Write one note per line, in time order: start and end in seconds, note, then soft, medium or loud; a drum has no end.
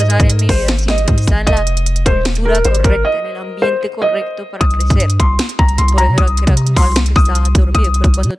0.00 0.18 G#2 loud
0.00 0.46 D#5 medium
0.10 closed hi-hat medium
0.20 0.48 G#2 loud
0.20 kick loud
0.20 closed hi-hat medium
0.30 closed hi-hat medium
0.39 closed hi-hat medium
0.49 1.05 G#1 loud
0.49 0.67 C5 medium
0.49 kick medium
0.49 open hi-hat medium
0.68 snare loud
0.68 closed hi-hat medium
0.78 closed hi-hat medium
0.88 1.44 D#5 medium
0.88 snare loud
0.98 closed hi-hat medium
1.08 1.27 G#2 loud
1.08 kick medium
1.08 closed hi-hat medium
1.18 closed hi-hat medium
1.27 1.46 G#1 loud
1.27 kick loud
1.27 closed hi-hat medium
1.47 2.04 F1 loud
1.47 2.02 D#5 loud
1.47 kick loud
1.47 closed hi-hat medium
1.57 closed hi-hat medium
1.67 closed hi-hat medium
1.77 closed hi-hat medium
1.86 closed hi-hat medium
1.96 closed hi-hat medium
2.06 2.62 D#1 loud
2.06 2.24 C5 medium
2.06 kick medium
2.06 closed hi-hat medium
2.25 snare loud
2.25 closed hi-hat medium
2.35 closed hi-hat medium
2.45 2.63 A#4 medium
2.55 closed hi-hat medium
2.64 2.84 G#1 loud
2.64 2.83 C5 medium
2.64 closed hi-hat medium
2.75 closed hi-hat medium
2.84 3.03 G#1 loud
2.84 3.02 A#4 medium
2.84 kick loud
2.84 closed hi-hat medium
3.05 3.60 D#5 medium
3.62 3.80 C5 medium
4.02 4.57 D#5 medium
4.61 4.89 C2 loud
4.61 5.16 D#6 loud
4.61 kick loud
4.61 closed hi-hat medium
4.70 closed hi-hat medium
4.80 closed hi-hat medium
4.90 5.18 G2 loud
4.90 kick loud
4.90 closed hi-hat medium
5.00 closed hi-hat medium
5.10 closed hi-hat medium
5.20 5.38 C2 loud
5.20 5.38 C6 medium
5.20 kick medium
5.20 closed hi-hat medium
5.39 snare loud
5.39 closed hi-hat loud
5.49 closed hi-hat medium
5.59 5.78 C2 loud
5.59 5.77 A#5 medium
5.59 kick loud
5.68 closed hi-hat medium
5.78 6.09 C2 loud
5.78 5.96 C6 medium
5.78 closed hi-hat medium
5.88 closed hi-hat medium
5.98 6.16 A#5 medium
5.98 closed hi-hat medium
6.08 6.17 C3 loud
6.18 6.46 C2 loud
6.18 6.73 D#6 medium
6.18 kick loud
6.18 closed hi-hat loud
6.27 closed hi-hat medium
6.37 closed hi-hat medium
6.47 6.75 C3 loud
6.47 kick loud
6.47 closed hi-hat medium
6.57 closed hi-hat medium
6.66 closed hi-hat medium
6.76 7.14 C2 loud
6.76 6.95 C6 medium
6.76 kick medium
6.76 open hi-hat medium
6.96 snare loud
6.96 closed hi-hat medium
7.06 closed hi-hat medium
7.16 7.53 C2 loud
7.16 7.71 D#6 medium
7.16 kick loud
7.25 closed hi-hat medium
7.35 closed hi-hat medium
7.45 closed hi-hat medium
7.55 7.74 C2 loud
7.55 kick loud
7.55 closed hi-hat medium
7.75 8.03 C2 loud
7.75 8.30 D#6 loud
7.75 kick loud
7.75 closed hi-hat medium
7.84 closed hi-hat medium
7.94 closed hi-hat medium
8.04 8.25 C2 loud
8.04 kick loud
8.04 closed hi-hat medium
8.14 closed hi-hat medium
8.23 8.31 C3 loud
8.23 closed hi-hat medium